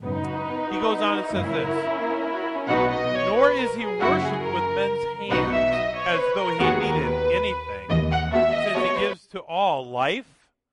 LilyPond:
<<
  \new Staff \with { instrumentName = "Violin section" } { \time 3/4 \key b \major \tempo 4 = 138 b'2. | ais'2~ ais'8 r8 | fis''8 r2 r8 | fis''8 r2 r8 |
fis''8 r2 r8 | fis''8 r2 r8 | r4 a''4 a''4 | }
  \new Staff \with { instrumentName = "Violin section" } { \time 3/4 \key b \major b16 dis'16 fis'16 dis'16 b16 dis'16 fis'16 dis'16 b16 dis'16 fis'16 dis'16 | ais16 cis'16 e'16 fis'16 e'16 cis'16 ais16 cis'16 e'16 fis'16 e'16 cis'16 | b'8 dis''8 cis''8 b'8 ais'8 gis'8 | fis'8 gis'8 ais'4. r8 |
b'8 e''8 dis''8 cis''8 b'8 ais'8 | gis'8 ais'8 b'4. r8 | dis''8 fis''8 e''8 dis''8 cis''8 b'8 | }
  \new Staff \with { instrumentName = "Viola section" } { \time 3/4 \key b \major dis'2. | e'2~ e'8 r8 | <dis' fis'>8 r2 r8 | <e' fis'>8 r2 r8 |
<dis' fis'>8 r2 r8 | <b fis'>8 r2 r8 | r4 <b fis'>4 <b fis'>4 | }
  \new Staff \with { instrumentName = "Cello section" } { \clef bass \time 3/4 \key b \major fis,4 r2 | fis,4 r2 | b,4 r2 | fis,4 r2 |
b,4 r2 | dis,4 r2 | dis,4 r2 | }
  \new Staff \with { instrumentName = "Double bass section" } { \clef bass \time 3/4 \key b \major fis,,4 r2 | fis,,4 r2 | b,,4 r2 | fis,,4 r2 |
b,,4 r2 | dis,4 r2 | dis,4 r2 | }
>>